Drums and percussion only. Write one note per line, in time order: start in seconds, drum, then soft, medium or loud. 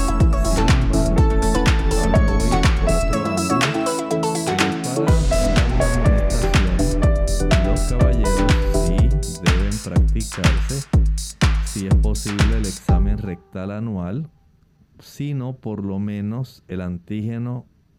0.08 closed hi-hat medium
0.20 kick loud
0.20 closed hi-hat medium
0.33 closed hi-hat soft
0.45 open hi-hat loud
0.57 clap soft
0.57 closed hi-hat medium
0.69 kick loud
0.69 clap loud
0.69 closed hi-hat medium
0.81 closed hi-hat soft
0.93 open hi-hat loud
1.06 closed hi-hat medium
1.18 kick loud
1.18 closed hi-hat medium
1.30 closed hi-hat soft
1.42 open hi-hat loud
1.55 closed hi-hat medium
1.67 kick loud
1.67 clap loud
1.67 closed hi-hat medium
1.79 closed hi-hat soft
1.91 open hi-hat loud
2.03 closed hi-hat medium
2.15 kick loud
2.15 closed hi-hat medium
2.28 closed hi-hat soft
2.40 open hi-hat loud
2.52 clap soft
2.52 closed hi-hat medium
2.64 kick loud
2.64 clap loud
2.64 closed hi-hat medium
2.77 closed hi-hat soft
2.89 open hi-hat loud
3.01 closed hi-hat medium
3.13 closed hi-hat medium
3.25 closed hi-hat soft
3.37 open hi-hat loud
3.50 closed hi-hat medium
3.62 clap loud
3.62 closed hi-hat medium
3.74 closed hi-hat soft
3.86 open hi-hat loud
3.99 closed hi-hat medium
4.11 closed hi-hat medium
4.23 open hi-hat medium
4.35 open hi-hat loud
4.47 clap soft
4.47 closed hi-hat medium
4.59 clap loud
4.59 closed hi-hat medium
4.72 closed hi-hat soft
4.84 open hi-hat loud
4.96 closed hi-hat medium
5.08 kick loud
5.08 closed hi-hat medium
5.08 crash loud
5.20 closed hi-hat soft
5.32 open hi-hat loud
5.45 closed hi-hat medium
5.57 kick loud
5.57 clap loud
5.57 closed hi-hat medium
5.69 closed hi-hat soft
5.81 open hi-hat loud
5.94 closed hi-hat medium
6.06 kick loud
6.06 closed hi-hat medium
6.18 closed hi-hat soft
6.30 open hi-hat loud
6.42 clap soft
6.42 closed hi-hat medium
6.54 kick loud
6.54 clap loud
6.54 closed hi-hat medium
6.67 closed hi-hat soft
6.79 open hi-hat loud
6.91 closed hi-hat medium
7.03 kick loud
7.03 closed hi-hat medium
7.16 closed hi-hat soft
7.28 open hi-hat loud
7.40 closed hi-hat medium
7.52 kick loud
7.52 clap loud
7.52 closed hi-hat medium
7.64 closed hi-hat soft
7.76 open hi-hat loud
7.89 closed hi-hat medium
8.01 kick loud
8.01 closed hi-hat medium
8.13 closed hi-hat soft
8.25 open hi-hat loud
8.38 clap soft
8.38 closed hi-hat medium
8.49 kick loud
8.49 clap loud
8.49 closed hi-hat medium
8.62 closed hi-hat soft
8.74 open hi-hat loud
8.86 closed hi-hat medium
8.98 kick loud
8.98 closed hi-hat medium
9.11 closed hi-hat soft
9.23 open hi-hat loud
9.35 closed hi-hat medium
9.47 kick loud
9.47 clap loud
9.47 closed hi-hat soft
9.60 closed hi-hat soft
9.71 open hi-hat loud
9.84 closed hi-hat soft
9.96 kick loud
9.96 closed hi-hat medium
10.08 closed hi-hat soft
10.20 open hi-hat loud
10.33 clap soft
10.33 closed hi-hat soft
10.45 kick loud
10.45 clap loud
10.45 closed hi-hat soft
10.57 closed hi-hat soft
10.69 open hi-hat loud
10.82 closed hi-hat soft
10.93 kick loud
10.93 closed hi-hat soft
11.06 closed hi-hat soft
11.18 open hi-hat loud
11.30 closed hi-hat medium
11.42 kick loud
11.42 clap loud
11.42 closed hi-hat soft
11.55 closed hi-hat soft
11.67 open hi-hat loud
11.79 closed hi-hat medium
11.91 kick loud
11.91 closed hi-hat soft
12.03 closed hi-hat soft
12.15 open hi-hat loud
12.28 clap soft
12.28 closed hi-hat soft
12.40 kick loud
12.40 clap loud
12.40 closed hi-hat soft
12.52 closed hi-hat soft
12.64 open hi-hat loud
12.77 closed hi-hat soft
12.89 kick loud